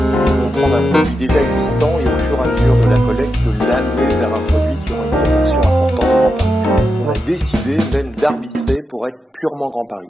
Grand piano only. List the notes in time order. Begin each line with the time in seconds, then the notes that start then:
0.13 D3 G3 C4 F4
1.29 C3 F3 A#3 D#4 G4
2.06 F3 A#3 D#4 G4
2.45 F3 A#3 D#4 A#4
3.60 F3 A#3 D#4 G4
3.97 F3 A#3 D#4 G#4
5.12 F3 A#3 D#4 G4
6.01 A3 C4 D#4 F#4
6.64 A3 C4 D#4 A4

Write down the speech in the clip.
ils vont prendre un produit déjà existant et au fur et à mesure de la collecte, de l'amener vers un produit qui aura une proportion importante de Grand Paris. On a décidé même d'arbitrer pour être purement Grand Paris.